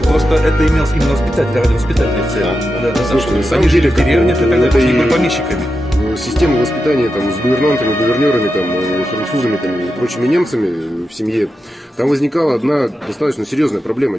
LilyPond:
<<
  \new Staff \with { instrumentName = "Saxophone section" } { \time 6/8 \key ees \minor \tempo 4. = 51 << { bes'4. bes'4. | des''8 ees''4 d''8 r8 d''8 | ees''2~ ees''8 r8 | ees''2.~ |
ees''2. | } \\ { <ees' ges'>4. <d' f'>4. | <ges' bes'>8 <ges' bes'>4 <f' aes'>4. | <ges' bes'>2~ <ges' bes'>8 r8 | r2. |
r2. | } >> }
  \new Staff \with { instrumentName = "Upright piano" } { \time 6/8 \key ees \minor <ces' aes' bes' ges''>4 r8 <ces' aes' bes' d''>4 r8 | <bes ees' ges' des'' ees''>4 r8 <ces' aes' bes' d''>4 r8 | <ees' ges' des'' f''>4 r8 <ees' ges' des'' f'' ges''>4 r8 | <ees' ges' des'' f''>2.~ |
<ees' ges' des'' f''>2. | }
  \new Staff \with { instrumentName = "Upright piano" } { \clef bass \time 6/8 \key ees \minor aes,4. bes4. | bes,4. bes,4. | ees4. r4. | ees,2.~ |
ees,2. | }
  \new Staff \with { instrumentName = "Tonewheel organ" } { \time 6/8 \key ees \minor <aes ces' ges' bes'>4. <ces aes d' bes'>4. | <ges bes ees' bes'>4. <aes ces' d' bes'>4. | <ges des' ees' f' ges'>2. | <ges des' ees' ges'>2.~ |
<ges des' ees' ges'>2. | }
  \new Staff \with { instrumentName = "Upright bass" } { \clef bass \time 6/8 \key ees \minor aes,,4. bes,,8 aes,,8 a,,8 | bes,,4. bes,,8 des,8 d,8 | ees,4. des,8 des,8 d,8 | ees,2.~ |
ees,2. | }
  \new DrumStaff \with { instrumentName = "Drums" } \drummode { \time 6/8 <hh bd>8 hh8 <hh bd>8 <hh sn>8 hh8 <hh bd>8 | <hh bd>8 hh8 hh8 <hh sn>8 hh8 <hh bd>8 | <hh bd>8 hh8 <hh bd>8 <hh sn>8 hh8 <hh bd>8 | <cymc bd>4. r4. |
r4. r4. | }
>>